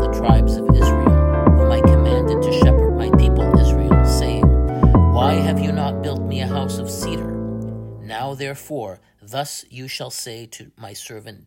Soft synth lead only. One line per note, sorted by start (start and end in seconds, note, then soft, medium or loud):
0.00 0.81 G4 medium
1.08 1.55 D5 loud
1.59 2.07 C5 loud
2.11 2.17 B4 loud
2.25 2.38 A4 medium
2.37 2.64 B4 loud
2.63 2.78 C5 loud
2.77 2.90 A4 medium
2.89 3.04 F4 medium
3.03 3.54 F#4 medium